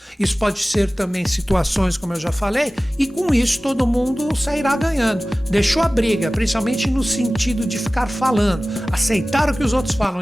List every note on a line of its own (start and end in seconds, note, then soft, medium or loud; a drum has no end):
0.23 10.05 A3 medium
0.23 8.33 E4 medium
0.23 8.33 F#4 medium
0.23 8.33 C#5 medium
0.23 kick loud
0.23 shaker medium
0.38 shaker soft
0.50 shaker soft
0.63 shaker medium
0.74 kick loud
0.74 shaker soft
0.89 shaker soft
1.01 shaker medium
1.14 shaker soft
1.25 kick loud
1.25 shaker soft
1.39 shaker medium
1.51 kick medium
1.51 shaker soft
1.65 shaker soft
1.76 kick loud
1.76 shaker medium
1.90 shaker soft
2.02 shaker soft
2.15 shaker medium
2.27 kick loud
2.27 shaker medium
2.41 shaker soft
2.53 shaker soft
2.66 shaker medium
2.78 kick loud
2.78 shaker soft
2.92 shaker medium
3.04 shaker medium
3.17 shaker soft
3.29 kick loud
3.29 shaker soft
3.43 shaker medium
3.55 shaker soft
3.68 shaker soft
3.80 kick loud
3.80 shaker medium
3.94 shaker soft
4.06 shaker soft
4.19 shaker medium
4.30 kick loud
4.30 shaker medium
4.45 shaker soft
4.57 shaker medium
4.70 shaker medium
4.81 kick loud
4.81 shaker soft
4.95 shaker medium
5.07 shaker medium
5.21 shaker soft
5.32 kick loud
5.32 shaker medium
5.46 shaker medium
5.58 kick medium
5.58 shaker soft
5.71 shaker medium
5.83 kick loud
5.83 shaker medium
5.97 shaker soft
6.09 shaker soft
6.22 shaker medium
6.34 kick loud
6.34 shaker medium
6.48 shaker soft
6.60 shaker medium
6.74 shaker medium
6.85 kick loud
6.85 shaker medium
6.99 shaker medium
7.11 shaker medium
7.24 shaker soft
7.35 kick loud
7.35 shaker soft
7.49 shaker medium
7.62 shaker soft
7.75 shaker medium
7.86 kick loud
7.86 shaker medium
8.00 shaker soft
8.12 shaker soft
8.26 shaker medium
8.36 10.05 F#2 medium
8.36 10.05 D4 medium
8.36 10.05 B4 medium
8.36 10.05 C#5 medium
8.36 kick loud
8.36 high conga medium
8.36 shaker medium
8.50 muted conga soft
8.50 shaker soft
8.63 shaker soft
8.76 high conga medium
8.76 shaker medium
8.87 kick loud
8.87 muted conga soft
8.87 shaker soft
9.02 shaker soft
9.13 muted conga soft
9.13 shaker medium
9.27 shaker soft
9.39 kick loud
9.39 muted conga soft
9.39 shaker soft
9.53 shaker medium
9.64 kick medium
9.64 shaker soft
9.77 muted conga soft
9.77 shaker soft
9.90 kick loud
9.90 shaker medium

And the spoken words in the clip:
Isso pode ser também situações, como eu já falei, e com isso todo mundo sairá ganhando. Deixou a briga, principalmente no sentido de ficar falando, aceitar o que os outros falam